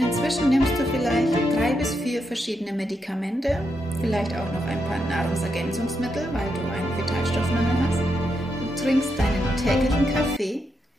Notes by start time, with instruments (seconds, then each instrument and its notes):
Already playing: trombone section F3 D4, violin section F4 A#4, french horn section F4, viola section A#4
0.13 double bass section A#1, cello section A#2, violin section A#4 D5, viola section A#4
0.38 double bass section A#1, cello section A#2, viola section A#4, violin section D5 F5
0.61 double bass section D2, cello section D3, trombone section F3 D4, violin section F4 A4, french horn section F4, viola section A4, taiko
0.84 double bass section D2, cello section D3, violin section A4 D5, viola section A4
1.09 double bass section D2, cello section D3, french horn section E4, viola section A4, violin section D5 F5
1.32 double bass section D2, cello section D3, french horn section D4, violin section F4 A4, viola section A4
1.56 double bass section D2, cello section D3, violin section A4 D5, viola section A4
1.81 double bass section D2, cello section D3, viola section A4, violin section D5 F5
3.46 double bass section E1, timpani E2, cello section E2, trombone section B2 E3, french horn section G3 G4, viola section G4, violin section B4 E5, taiko, triangle
4.55 taiko
6.34 double bass section F1, cello section F2, trombone section F3, french horn section A3, viola section F4, violin section A4 D5, taiko
7.05 trombone section A2, french horn section D4
7.76 reverse cymbal
8.48 french horn section D4, violin section D5
9.19 double bass section E1, cello section E2, trombone section G3 B3, french horn section B3, violin section B4 G5, viola section B4 E5, concert bass drum, taiko, crash, impact
9.43 double bass section E1, cello section E2, viola section B4 E5, violin section G5, taiko low-mid
9.67 double bass section E1, cello section E2, french horn section C4, viola section B4 E5, violin section C5 G5, taiko low-mid
9.90 double bass section E1, cello section E2, french horn section D4, viola section B4 E5, violin section D5 G5, taiko
10.14 double bass section E1, cello section E2, viola section B4 E5, violin section G5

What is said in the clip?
inzwischen nimmst du vielleicht drei bis vier verschiedene Medikamente, vielleicht auch noch ein paar Nahrungsergänzungsmittel, weil du einen Vitalstoffmangel hast. Du trinkst deinen täglichen Kaffee,